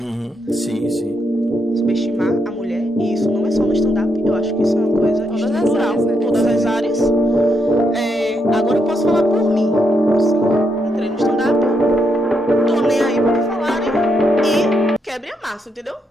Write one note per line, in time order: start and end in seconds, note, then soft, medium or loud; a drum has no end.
0.32 3.03 A#3 medium
0.32 3.03 A4 medium
0.32 3.03 D5 medium
0.32 closed hi-hat medium
0.47 0.80 A#3 medium
0.47 0.81 D4 medium
0.47 0.81 F4 medium
0.47 0.82 A4 medium
0.47 0.82 D5 medium
0.47 closed hi-hat medium
0.66 closed hi-hat medium
0.81 0.87 A#3 medium
0.81 0.89 D4 medium
0.81 0.90 F4 medium
0.81 0.91 A4 medium
0.81 0.91 D5 medium
0.81 closed hi-hat medium
0.89 1.48 A#3 medium
0.89 1.49 D4 medium
0.89 1.50 F4 medium
0.93 1.50 A4 medium
0.93 1.51 D5 medium
1.00 closed hi-hat medium
1.17 closed hi-hat medium
1.34 closed hi-hat medium
1.50 1.83 A#3 medium
1.50 1.84 D4 medium
1.50 1.84 F4 medium
1.50 1.84 A4 medium
1.50 1.85 D5 medium
1.50 closed hi-hat medium
1.69 closed hi-hat medium
1.84 2.17 A#3 medium
1.84 2.18 D4 medium
1.84 2.18 F4 medium
1.84 2.19 A4 medium
1.84 2.19 D5 medium
1.84 closed hi-hat medium
2.03 closed hi-hat medium
2.19 2.26 A#3 medium
2.19 2.27 D4 medium
2.19 2.27 F4 medium
2.19 2.27 A4 medium
2.19 2.28 D5 medium
2.19 closed hi-hat medium
2.27 2.38 A#3 medium
2.27 2.39 D4 medium
2.27 2.39 F4 medium
2.27 2.40 A4 medium
2.27 2.40 F5 medium
2.37 closed hi-hat medium
2.54 closed hi-hat medium
2.72 closed hi-hat medium
2.89 closed hi-hat medium
2.96 3.20 A3 medium
2.96 3.21 D#4 medium
2.96 3.21 F4 medium
2.96 3.22 G4 medium
2.96 3.22 F5 medium
3.06 5.78 A3 medium
3.06 5.78 D#4 medium
3.06 5.78 F4 medium
3.06 5.78 G4 medium
3.06 11.25 D5 medium
3.06 closed hi-hat medium
3.22 3.54 A3 medium
3.22 3.55 D#4 medium
3.22 3.55 F4 medium
3.22 3.56 G4 medium
3.22 3.56 D5 medium
3.22 closed hi-hat medium
3.40 closed hi-hat medium
3.56 3.61 A3 medium
3.56 3.63 D#4 medium
3.56 3.65 F4 medium
3.56 3.65 G4 medium
3.56 3.66 D5 medium
3.56 closed hi-hat medium
3.63 4.22 A3 medium
3.63 4.23 D#4 medium
3.63 4.24 F4 medium
3.68 4.25 G4 medium
3.68 4.26 D5 medium
3.74 closed hi-hat medium
3.92 closed hi-hat medium
4.09 closed hi-hat medium
4.24 4.57 A3 medium
4.24 4.58 D#4 medium
4.24 4.58 F4 medium
4.24 4.59 G4 medium
4.24 4.59 D5 medium
4.24 closed hi-hat medium
4.43 closed hi-hat medium
4.59 4.92 A3 medium
4.59 4.92 D#4 medium
4.59 4.93 F4 medium
4.59 4.93 G4 medium
4.59 4.93 D5 medium
4.59 closed hi-hat medium
4.77 closed hi-hat medium
4.93 5.00 A3 medium
4.93 5.01 D#4 medium
4.93 5.01 F4 medium
4.93 5.02 G4 medium
4.93 5.02 D5 medium
4.93 closed hi-hat medium
5.02 5.13 A3 medium
5.02 5.13 D#4 medium
5.02 5.14 F4 medium
5.02 5.14 G4 medium
5.02 5.14 D#5 medium
5.12 closed hi-hat medium
5.29 closed hi-hat medium
5.46 closed hi-hat medium
5.62 5.94 A#3 medium
5.62 5.95 D4 medium
5.62 5.95 F4 medium
5.62 5.96 A4 medium
5.62 5.96 D5 medium
5.62 closed hi-hat medium
5.80 8.52 A#3 medium
5.80 8.52 A4 medium
5.80 closed hi-hat medium
5.96 6.29 A#3 medium
5.96 6.29 D4 medium
5.96 6.30 F4 medium
5.96 6.30 A4 medium
5.96 6.31 D5 medium
5.96 closed hi-hat medium
6.14 closed hi-hat medium
6.30 6.36 A#3 medium
6.30 6.37 D4 medium
6.30 6.39 F4 medium
6.30 6.39 A4 medium
6.30 6.40 D5 medium
6.30 closed hi-hat medium
6.37 6.97 A#3 medium
6.37 6.98 D4 medium
6.37 6.98 F4 medium
6.42 6.99 A4 medium
6.42 7.00 D5 medium
6.49 closed hi-hat medium
6.66 closed hi-hat medium
6.83 closed hi-hat medium
6.99 7.32 A#3 medium
6.99 7.32 D4 medium
6.99 7.33 F4 medium
6.99 7.33 A4 medium
6.99 7.33 D5 medium
6.99 closed hi-hat medium
7.17 closed hi-hat medium
7.33 7.66 A#3 medium
7.33 7.67 D4 medium
7.33 7.67 F4 medium
7.33 7.67 A4 medium
7.33 7.68 D5 medium
7.33 closed hi-hat medium
7.52 closed hi-hat medium
7.67 7.74 A#3 medium
7.67 7.75 D4 medium
7.67 7.76 F4 medium
7.67 7.76 A4 medium
7.67 7.76 D5 medium
7.67 closed hi-hat medium
7.76 7.87 A#3 medium
7.76 7.87 D4 medium
7.76 7.88 F4 medium
7.76 7.88 A4 medium
7.76 7.88 F5 loud
7.86 closed hi-hat medium
8.03 closed hi-hat medium
8.20 closed hi-hat medium
8.37 closed hi-hat medium
8.45 8.69 A3 medium
8.45 8.69 D#4 medium
8.45 8.70 F4 medium
8.45 8.70 G4 medium
8.45 8.71 F5 medium
8.54 11.26 A3 medium
8.54 11.26 D#4 medium
8.54 11.26 F4 medium
8.54 11.26 G4 medium
8.54 closed hi-hat medium
8.70 9.03 A3 medium
8.70 9.04 D#4 medium
8.70 9.04 F4 medium
8.70 9.04 G4 medium
8.70 9.05 D5 medium
8.70 closed hi-hat medium
8.89 closed hi-hat medium
9.04 9.10 A3 medium
9.04 9.12 D#4 medium
9.04 9.13 F4 medium
9.04 9.14 G4 medium
9.04 9.14 D5 medium
9.04 closed hi-hat medium
9.11 9.71 A3 medium
9.11 9.72 D#4 medium
9.11 9.73 F4 medium
9.16 9.73 G4 medium
9.16 9.74 D5 medium
9.23 closed hi-hat medium
9.40 closed hi-hat medium
9.57 closed hi-hat medium
9.73 10.06 A3 medium
9.73 10.06 D#4 medium
9.73 10.07 F4 medium
9.73 10.07 G4 medium
9.73 10.08 D5 medium
9.73 closed hi-hat medium
9.92 closed hi-hat medium
10.07 10.40 A3 medium
10.07 10.41 D#4 medium
10.07 10.41 F4 medium
10.07 10.42 G4 medium
10.07 10.42 D5 medium
10.07 closed hi-hat medium
10.26 closed hi-hat medium
10.42 10.49 A3 medium
10.42 10.49 D#4 medium
10.42 10.50 F4 medium
10.42 10.50 G4 medium
10.42 10.51 D5 medium
10.42 closed hi-hat medium
10.50 10.61 A3 medium
10.50 10.62 D#4 medium
10.50 10.62 F4 medium
10.50 10.62 G4 medium
10.50 10.63 D#5 loud
10.60 closed hi-hat medium
10.60 reverse cymbal medium
10.77 closed hi-hat medium
10.94 closed hi-hat medium
11.12 closed hi-hat medium
11.19 11.43 A#3 medium
11.19 11.44 D4 medium
11.19 11.44 F4 medium
11.19 11.44 A4 medium
11.19 11.45 G5 medium
11.29 14.00 A#3 medium
11.29 14.00 A4 medium
11.29 14.96 D5 medium
11.29 closed hi-hat medium
11.29 ride medium
11.44 11.77 A#3 medium
11.44 11.78 D4 medium
11.44 11.78 F4 medium
11.44 11.79 A4 medium
11.44 11.79 D5 medium
11.44 closed hi-hat medium
11.44 ride medium
11.62 snare loud
11.62 closed hi-hat medium
11.62 ride medium
11.71 snare soft
11.79 11.84 A#3 medium
11.79 11.86 D4 medium
11.79 11.87 F4 medium
11.79 11.88 A4 medium
11.79 11.88 D5 medium
11.79 closed hi-hat medium
11.79 ride medium
11.86 12.45 A#3 medium
11.86 12.46 D4 medium
11.86 12.47 F4 medium
11.86 ride soft
11.90 12.48 A4 medium
11.90 12.48 D5 medium
11.97 closed hi-hat medium
11.97 ride medium
12.14 closed hi-hat medium
12.14 ride medium
12.23 snare soft
12.31 snare loud
12.31 closed hi-hat medium
12.31 ride medium
12.47 12.80 A#3 medium
12.47 12.81 D4 medium
12.47 12.81 F4 medium
12.47 12.82 A4 medium
12.47 12.82 D5 medium
12.47 closed hi-hat medium
12.47 ride medium
12.57 snare soft
12.66 closed hi-hat medium
12.66 ride medium
12.82 13.14 A#3 medium
12.82 13.15 D4 medium
12.82 13.15 F4 medium
12.82 13.16 A4 medium
12.82 13.16 D5 medium
12.82 closed hi-hat medium
12.82 ride medium
13.00 snare loud
13.00 closed hi-hat medium
13.00 ride medium
13.08 ride soft
13.16 13.23 A#3 medium
13.16 13.24 D4 medium
13.16 13.24 F4 medium
13.16 13.24 A4 medium
13.16 13.25 D5 medium
13.16 closed hi-hat medium
13.16 ride medium
13.25 13.36 A#3 medium
13.25 13.36 D4 medium
13.25 13.36 F4 medium
13.25 13.37 A4 medium
13.25 13.37 F5 loud
13.25 snare soft
13.35 closed hi-hat medium
13.35 ride medium
13.52 closed hi-hat medium
13.52 ride medium
13.60 ride soft
13.68 snare loud
13.68 closed hi-hat medium
13.68 ride medium
13.78 ride soft
13.86 snare loud
13.86 closed hi-hat medium
13.86 ride medium
13.93 14.17 A3 medium
13.93 14.18 D#4 medium
13.93 14.18 F4 medium
13.93 14.19 G4 medium
13.93 14.19 F5 medium
13.93 snare medium
13.93 ride medium
14.03 14.96 A3 medium
14.03 14.96 D#4 medium
14.03 14.96 F4 medium
14.03 14.96 G4 medium
14.03 closed hi-hat medium
14.03 ride medium
14.19 14.51 A3 medium
14.19 14.52 D#4 medium
14.19 14.53 F4 medium
14.19 14.53 G4 medium
14.19 14.53 D5 medium
14.19 closed hi-hat medium
14.19 ride medium
14.37 snare medium
14.37 closed hi-hat medium
14.37 ride medium
14.46 snare soft
14.53 14.59 A3 medium
14.53 14.60 D#4 medium
14.53 14.62 F4 medium
14.53 14.62 G4 medium
14.53 14.63 D5 medium
14.53 closed hi-hat medium
14.53 ride medium
14.60 14.96 A3 medium
14.60 14.96 D#4 medium
14.60 14.96 F4 medium
14.60 ride soft
14.65 14.96 G4 medium
14.65 14.96 D5 medium
14.72 closed hi-hat medium
14.72 ride medium
14.89 closed hi-hat medium
14.89 ride medium